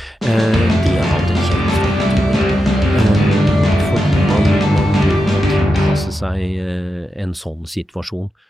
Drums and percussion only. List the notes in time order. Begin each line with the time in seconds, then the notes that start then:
0.21 snare
0.38 snare
0.54 kick, open hi-hat
0.70 snare
0.86 kick, open hi-hat
1.03 snare
1.11 kick
1.19 kick, open hi-hat
1.35 snare
1.52 kick, open hi-hat
1.68 snare
1.76 kick
1.84 kick, open hi-hat
2.00 snare
2.17 kick, open hi-hat
2.33 snare
2.41 kick
2.49 kick, open hi-hat
2.66 snare
2.82 kick, open hi-hat
2.99 snare
3.07 kick
3.15 kick, open hi-hat
3.31 snare
3.47 kick, open hi-hat
3.63 snare
3.72 kick
3.80 kick, open hi-hat
3.96 snare
4.12 kick, open hi-hat
4.29 snare
4.37 kick
4.45 kick, open hi-hat
4.61 snare
4.77 kick, open hi-hat
4.94 snare
5.02 kick
5.10 kick, open hi-hat
5.27 snare
5.43 kick, snare
5.59 floor tom
5.76 kick, china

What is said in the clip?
Uh, det har hatt en kjempestor betydning. Um, fordi man, man, må tilpasse seg en sånn situasjon.